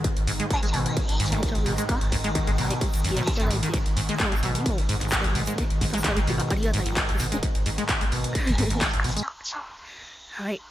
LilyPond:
<<
  \new Staff \with { instrumentName = "Synth drone" } { \clef bass \time 4/4 \key gis \minor \tempo 4 = 130 <gis, dis>1~ | <gis, dis>1~ | <gis, dis>1~ | <gis, dis>1~ |
<gis, dis>1 | }
  \new Staff \with { instrumentName = "Acid bass" } { \clef bass \time 4/4 \key gis \minor gis,16 r16 gis,16 gis16 gis,16 gis16 b,8 gis,16 r16 gis,16 gis,,8 b,16 b,16 gis16 | gis,16 r16 gis,16 gis16 gis,16 gis16 b,8 gis,16 r16 fis,16 b,16 r16 fis,16 a,16 dis16 | gis,16 r16 gis,16 gis16 gis,16 gis16 b,8 gis,16 r16 gis,16 gis,,8 b,16 b,16 gis16 | gis,16 r16 gis,16 gis16 gis,16 gis16 b,8 gis,16 r16 gis,16 gis,,8 b,16 b,16 gis16 |
gis,16 r16 gis,16 gis16 gis,16 gis16 b,8 gis,16 r16 gis,16 gis,,8 b,16 b,16 gis16 | }
  \new Staff \with { instrumentName = "Sub bass" } { \clef bass \time 4/4 \key gis \minor r16 gis,,16 gis,,16 r8 gis,,16 gis,,16 r8 gis,,16 gis,,16 r8 gis,,16 gis,,16 r16 | r16 gis,,16 gis,,16 r8 gis,,16 gis,,16 r8 gis,,16 gis,,16 r8 gis,,16 gis,,16 r16 | r16 gis,,16 gis,,16 r8 gis,,16 gis,,16 r8 gis,,16 gis,,16 r8 gis,,16 gis,,16 r16 | r16 gis,,16 gis,,16 r8 gis,,16 gis,,16 r8 gis,,16 gis,,16 r8 gis,,16 gis,,16 r16 |
r16 gis,,16 gis,,16 r8 gis,,16 gis,,16 r8 gis,,16 gis,,16 r8 gis,,16 gis,,16 r16 | }
  \new DrumStaff \with { instrumentName = "Drums" } \drummode { \time 4/4 <hh bd>16 hh16 hho16 hh16 <hh bd>16 hh16 hho16 hh16 <hh bd>16 hh16 hho16 hh16 <hh bd>16 hh16 hho16 hh16 | <hh bd>16 hh16 <hho bd>16 hh16 <hh bd>16 hh16 hho16 hh16 <hh bd>16 hh16 hho16 hh16 <hh bd>16 hh16 hho16 hh16 | <hh bd>16 hh16 hho16 hh16 <hc hh bd>16 hh16 hho16 hh16 <hh bd>16 hh16 hho16 hh16 <hc hh bd>16 hh16 hho16 hh16 | <hh bd>16 hh16 <hho bd>16 hh16 <hc hh bd>16 hh16 hho16 hh16 <hh bd>16 hh16 hho16 hh16 <hc hh bd>16 hh16 hho16 hh16 |
<hh bd>16 hh16 hho16 hh16 <hc hh bd>16 hh16 hho16 hh16 <hh bd>16 hh16 hho16 hh16 <hc hh bd>16 hh16 hho16 hh16 | }
>>